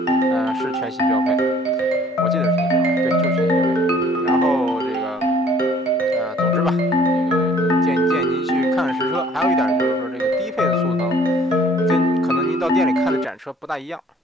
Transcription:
0.00 0.21 G4 medium
0.07 0.34 C4 medium
0.07 0.48 G5 medium
0.22 0.60 C5 medium
0.47 0.86 A5 medium
0.60 0.86 G4 medium
0.74 1.13 G5 medium
1.00 1.26 C4 medium
1.00 1.39 F5 medium
1.26 1.64 D#5 medium
1.39 1.65 G4 medium
1.39 1.78 C5 medium
1.65 2.06 D#5 medium
1.79 2.06 C5 medium
1.91 2.32 D5 medium
2.18 2.44 F3 medium
2.44 2.69 D#5 medium
2.58 2.83 F5 medium
2.70 2.97 C4 medium
2.70 2.95 D#5 medium
2.85 3.09 D5 medium
2.97 3.22 C5 medium
3.11 3.37 F3 medium
3.11 3.35 D#5 medium
3.24 3.48 D5 medium
3.38 3.62 A#4 medium
3.50 3.76 C4 medium
3.50 3.74 C5 medium
3.63 3.88 G4 medium
3.76 4.00 A4 medium
3.89 4.14 F4 medium
4.02 4.27 G4 medium
4.15 4.40 F4 medium
4.28 4.54 C4 medium
4.28 4.68 G5 medium
4.42 4.81 C5 medium
4.68 5.07 A5 medium
4.80 5.07 G4 medium
4.95 5.33 G5 medium
5.21 5.48 C4 medium
5.21 5.60 F5 medium
5.47 5.85 D#5 medium
5.59 5.86 G4 medium
5.59 5.99 C5 medium
5.86 6.26 D#5 medium
6.00 6.26 C5 medium
6.12 6.53 D5 medium
6.38 6.65 F3 medium
6.38 6.79 C5 medium
6.53 6.92 F4 medium
6.79 7.18 D5 medium
6.92 7.18 C4 medium
7.06 7.44 C5 medium
7.31 7.58 F3 medium
7.31 7.70 A#4 medium
7.58 7.95 A4 medium
7.70 7.96 C4 medium
7.70 8.09 F4 medium
7.97 8.37 A4 medium
8.11 8.37 F4 medium
8.23 8.63 G4 medium
8.49 8.75 C4 medium
8.49 8.89 G5 medium
8.63 9.02 C5 medium
8.88 9.27 A5 medium
9.01 9.27 G4 medium
9.15 9.54 G5 medium
9.42 9.68 C4 medium
9.42 9.80 F5 medium
9.68 10.07 D#5 medium
9.80 10.06 G4 medium
9.80 10.19 C5 medium
10.20 10.47 C5 medium
10.32 10.73 D5 medium
10.59 10.85 F3 medium
10.59 10.99 C5 medium
10.73 11.12 F4 medium
10.99 11.38 D5 medium
11.11 11.38 C4 medium
11.26 11.64 C5 medium
11.51 11.78 F3 medium
11.51 11.90 A#4 medium
11.78 12.17 A4 medium
11.90 12.17 C4 medium
11.90 12.29 F4 medium
12.30 12.57 F4 medium
12.43 12.84 G4 medium
12.69 12.96 C4 medium
12.96 13.24 D5 medium
13.10 13.24 G4 medium

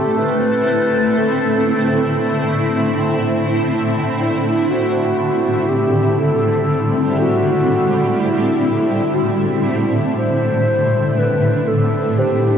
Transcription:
0.00 12.58 A2 medium
0.00 12.58 D3 medium
0.00 4.17 A3 medium
0.00 4.28 A3 medium
0.00 12.58 C4 medium
0.00 12.58 E4 medium
0.00 0.19 G4 medium
0.00 4.28 A4 medium
0.00 4.19 G5 medium
0.00 1.49 A5 medium
0.18 1.19 B4 medium
1.17 3.18 A4 medium
4.20 4.72 E4 medium
4.34 11.87 G3 medium
4.70 5.70 F#4 medium
5.69 6.21 G4 medium
6.19 7.19 A4 medium
7.20 8.20 F#4 loud
8.19 9.68 E4 medium
9.14 11.34 F#4 soft
10.18 11.20 C5 loud
11.19 11.69 B4 medium
11.56 12.58 A3 medium
11.68 12.20 A4 medium
12.18 12.58 G4 medium
12.18 12.58 C5 medium

